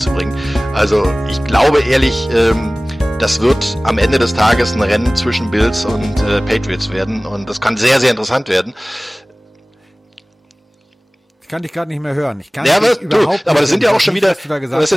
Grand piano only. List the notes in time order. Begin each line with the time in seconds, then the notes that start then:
0.06 C#3 C#4 F4 G#4 C#5
0.56 C#4 F4 G#4 C#5
1.04 C#4 F4 G#4 D#5
1.53 C#4 F4 G#4 C#5
2.03 D#3 A#3 D#4 G#4 A#4
2.51 A#3 D#4 G#4 A#4
3.01 A#3 D#4 G#4 C#5
3.50 A#3 D#4 G#4 A#4
4.01 C4 F4 G#4 C5
4.53 C4 F4 G#4 C5
5.06 C4 F4 G#4 C5
5.33 A#5
5.61 C4 F4 G#4 D#5 G#5
5.89 F5
6.15 G#1 C4 D#4 G#4
6.19 C5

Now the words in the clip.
zu bringen. Also ich glaube ehrlich, ähm, das wird am Ende des Tages ein Rennen zwischen Bills und äh, Patriots werden. Und das kann sehr, sehr interessant werden kann dich gerade nicht mehr hören. Ich kann ja, aber, du, aber das sind ja auch schon wieder, da weißt du,